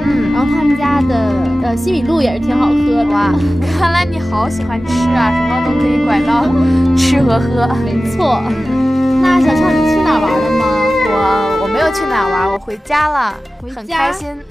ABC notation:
X:1
M:4/4
L:1/8
Q:1/4=77
K:Fmix
V:1 name="Cello"
D2 C2 B,2 D2 | z2 A,2 =E2 D2 | C2 B,2 A,2 C2 | E2 c2 A2 G2 |]
V:2 name="Grand piano" clef=bass
B,,,2 F,,6 | F,,2 C2 =E,,2 [B,C]2 | F,,2 C,6 | E,,2 E,6 |]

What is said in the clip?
嗯，然后他们家的呃西米露也是挺好喝的，哇，看来你好喜欢吃啊，什么都可以拐到吃和喝。没错。嗯，那小畅你去哪儿玩了吗？我我没有去哪玩，我回家了，很回家开心。